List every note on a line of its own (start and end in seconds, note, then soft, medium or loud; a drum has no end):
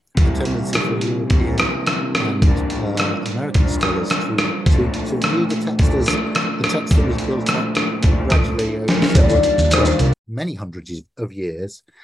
0.15 1.26 C3 medium
0.15 1.30 G3 medium
0.15 kick loud
0.15 closed hi-hat medium
0.19 1.32 A#3 medium
0.19 1.31 E4 medium
0.45 closed hi-hat soft
0.73 cross-stick medium
0.73 closed hi-hat medium
1.01 closed hi-hat soft
1.28 2.41 C3 medium
1.28 2.43 G3 medium
1.28 kick medium
1.28 closed hi-hat medium
1.32 2.45 A#3 medium
1.32 2.44 E4 medium
1.58 cross-stick medium
1.58 closed hi-hat soft
1.86 cross-stick medium
1.86 closed hi-hat medium
2.15 cross-stick medium
2.15 closed hi-hat soft
2.41 3.52 G2 medium
2.41 3.56 F3 medium
2.41 kick loud
2.41 closed hi-hat medium
2.45 3.57 A#3 medium
2.45 3.58 D4 medium
2.70 closed hi-hat soft
2.97 cross-stick medium
2.97 closed hi-hat medium
3.26 closed hi-hat soft
3.53 4.66 G2 medium
3.53 4.68 F3 medium
3.53 kick medium
3.53 closed hi-hat medium
3.58 4.70 A#3 medium
3.58 4.71 D4 medium
3.81 cross-stick medium
3.81 closed hi-hat soft
4.10 cross-stick medium
4.10 closed hi-hat medium
4.38 cross-stick medium
4.38 closed hi-hat soft
4.66 5.77 A#2 medium
4.66 5.79 F3 medium
4.66 kick loud
4.66 closed hi-hat medium
4.70 5.79 A3 medium
4.70 5.81 D4 medium
4.94 closed hi-hat soft
5.22 cross-stick medium
5.22 closed hi-hat medium
5.50 closed hi-hat soft
5.78 6.07 A#2 medium
5.78 6.07 F3 medium
5.78 6.07 A3 medium
5.78 6.05 D4 medium
5.78 kick medium
5.78 closed hi-hat medium
6.06 6.91 F3 soft
6.06 6.92 A3 soft
6.06 6.94 D4 soft
6.06 cross-stick medium
6.06 closed hi-hat soft
6.35 cross-stick medium
6.35 closed hi-hat medium
6.64 cross-stick medium
6.64 closed hi-hat soft
6.89 8.01 A#2 medium
6.89 8.03 F3 medium
6.89 kick loud
6.89 closed hi-hat medium
6.93 8.03 A3 medium
6.93 8.05 D4 medium
7.18 closed hi-hat soft
7.46 cross-stick medium
7.46 closed hi-hat medium
7.75 cross-stick medium
7.75 closed hi-hat soft
8.02 8.31 A#2 medium
8.02 8.31 F3 medium
8.02 8.32 A3 medium
8.02 8.29 D4 medium
8.02 kick medium
8.02 closed hi-hat medium
8.30 9.16 A3 soft
8.30 9.16 D4 soft
8.30 kick medium
8.30 cross-stick medium
8.30 closed hi-hat soft
8.35 9.15 F3 soft
8.59 closed hi-hat medium
8.88 9.18 A#4 medium
8.88 snare medium
8.88 closed hi-hat soft
9.02 snare medium
9.14 9.38 D#2 loud
9.14 9.43 D#3 medium
9.14 9.43 G3 medium
9.14 9.43 D4 medium
9.14 9.42 F4 medium
9.14 9.74 D5 loud
9.14 kick loud
9.14 closed hi-hat medium
9.14 shaker medium
9.29 shaker soft
9.43 9.71 G3 soft
9.43 9.72 D4 medium
9.43 9.71 F4 medium
9.43 closed hi-hat soft
9.43 shaker soft
9.58 9.91 D#2 medium
9.58 shaker medium
9.70 9.99 D#3 medium
9.70 10.00 G3 medium
9.70 9.99 D4 medium
9.70 10.02 C5 loud
9.70 cross-stick medium
9.70 closed hi-hat medium
9.70 shaker medium
9.74 9.97 F4 medium
9.85 shaker medium
9.98 10.14 C2 medium
9.98 10.14 D4 medium
9.98 10.14 F4 medium
9.98 10.14 A#4 medium
9.98 closed hi-hat soft
9.98 shaker medium
10.02 10.14 G3 soft